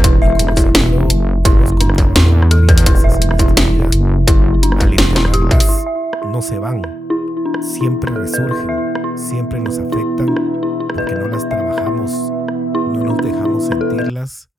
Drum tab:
HH |x---x-o-x---x---|x---x-o-x---x-oo|x---x-o-x---x---|x---x-o-x-x-o-oo|
SD |-----r--o-------|-----r--o--r----|-----r--o-------|-----r--o-or----|
BD |o-----o---------|o-----o-------o-|o-----o---------|o-----o-------o-|

HH |----------------|----------------|----------------|----------------|
SD |-----r-------r--|-----r-----r----|-----r-------r--|-----r-----r-r--|
BD |----------------|----------------|----------------|----------------|

HH |----------------|----------------|
SD |-----r-------r--|-----r-----r----|
BD |----------------|----------------|